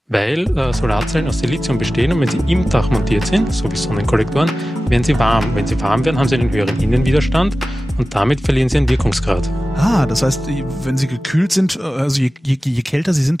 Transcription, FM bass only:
0.46 2.22 F#1 loud
2.39 2.61 C#2 loud
2.66 4.42 F#1 loud
4.87 6.62 F#1 medium
6.79 7.02 E1 loud
7.06 8.71 F#1 medium
8.72 8.99 B1 medium
8.99 10.88 F#1 loud

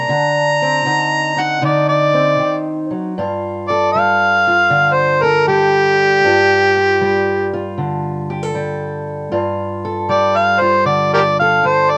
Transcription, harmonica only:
0.00 1.42 A#5 loud
1.41 1.64 F#5 medium
1.65 1.88 D5 medium
1.89 2.63 D5 loud
3.68 3.92 D5 medium
3.92 4.95 F5 medium
4.93 5.24 C5 medium
5.22 5.47 A#4 medium
5.48 7.75 G4 loud
10.11 10.38 D5 loud
10.36 10.62 F5 medium
10.60 10.85 C5 medium
10.86 11.11 D5 medium
11.14 11.22 G4 medium
11.14 11.20 A#4 medium
11.14 11.38 D5 medium
11.40 11.68 F5 medium
11.67 11.91 C5 medium
11.90 11.97 D5 medium

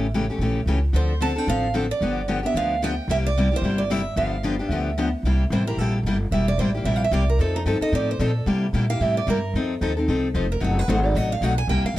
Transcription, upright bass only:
0.00 0.28 A1 medium
0.38 0.62 A#1 medium
0.66 0.89 C#2 medium
0.93 1.36 D2 medium
1.47 1.90 A1 medium
2.01 2.44 G1 medium
2.54 2.98 D2 medium
3.08 3.51 C2 medium
3.62 4.05 G1 medium
4.16 4.59 G1 medium
4.69 5.13 D2 medium
5.23 5.50 C2 medium
5.50 5.77 A1 medium
5.77 6.03 A#1 medium
6.03 6.30 G1 medium
6.31 6.58 E1 medium
6.58 6.84 A1 medium
6.84 7.11 A#1 medium
7.11 7.38 C2 medium
7.39 7.65 F2 medium
7.65 7.80 G2 medium
7.81 muted upright bass stroke soft
7.92 8.19 A2 medium
8.19 8.46 A#2 medium
8.46 8.72 C3 medium
8.73 8.99 A#2 medium
9.00 9.26 A2 medium
9.27 9.53 G2 medium
9.54 9.80 F2 medium
9.81 10.07 D#2 medium
10.08 10.34 C2 medium
10.34 10.61 F1 medium
10.61 10.87 F#1 medium
10.88 11.14 G#1 medium
11.15 11.40 A1 medium
11.41 11.67 B1 medium
11.67 11.82 C2 medium
11.84 muted upright bass stroke soft
11.94 11.98 E2 medium

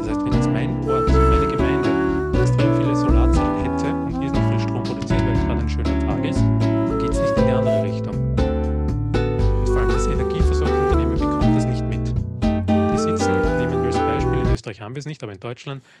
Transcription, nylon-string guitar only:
0.00 0.29 G2 medium
0.33 1.31 C3 soft
0.33 1.04 E3 medium
0.33 1.04 A#3 medium
0.33 1.04 D4 medium
1.08 1.57 F#3 medium
1.08 1.58 C#4 medium
1.08 1.58 E4 medium
1.34 2.31 D3 medium
1.58 1.79 F#3 medium
1.58 1.79 C#4 medium
1.58 1.79 E4 medium
1.83 2.17 F#3 medium
1.83 2.17 C#4 medium
1.83 2.17 E4 medium
2.34 3.32 B3 medium
2.34 2.48 D4 medium
2.34 2.49 A4 medium
2.34 2.49 C#5 medium
2.58 3.30 D4 medium
2.58 3.30 A4 medium
2.58 3.30 C#5 medium
3.34 4.33 E3 soft
3.34 4.02 B3 medium
3.34 4.03 G4 medium
4.34 5.33 A2 medium
4.34 5.06 G3 medium
4.34 5.07 C#4 medium
4.34 5.07 E4 medium
5.10 5.57 F#3 medium
5.10 5.57 C#4 medium
5.10 5.57 E4 medium
5.34 6.33 D3 medium
5.85 6.57 F#3 medium
5.85 6.57 C#4 medium
5.85 6.58 E4 medium
6.35 7.34 A2 medium
6.60 7.33 F#3 medium
6.60 7.33 C#4 medium
6.60 7.33 E4 medium
7.36 8.35 A3 soft
7.36 8.34 C4 medium
7.36 8.34 G4 medium
7.36 8.34 B4 medium
8.37 9.36 D3 medium
8.37 8.88 C4 medium
8.37 8.88 F#4 medium
8.37 8.88 A4 medium
9.14 9.86 B3 medium
9.14 9.86 F#4 medium
9.14 9.86 A4 medium
9.38 10.37 G3 medium
9.89 10.61 B3 medium
9.89 10.61 F#4 medium
9.89 10.61 A4 medium
10.39 11.38 D3 medium
10.65 11.37 B3 medium
10.65 11.37 F#4 medium
10.65 11.37 A4 medium
11.41 12.40 B2 soft
11.41 12.09 A3 medium
11.41 12.09 D#4 medium
11.41 12.10 G4 medium
12.42 12.57 A3 medium
12.42 12.57 D#4 medium
12.42 12.57 G4 medium
12.68 13.14 A3 medium
12.68 13.15 D#4 medium
12.68 13.15 G4 medium
13.19 13.91 B3 medium
13.19 13.91 D4 medium
13.19 13.91 G4 medium
13.44 14.42 E3 medium
13.94 14.44 B3 medium
13.94 14.45 D4 medium
13.94 14.45 G4 medium
14.45 14.55 B2 medium

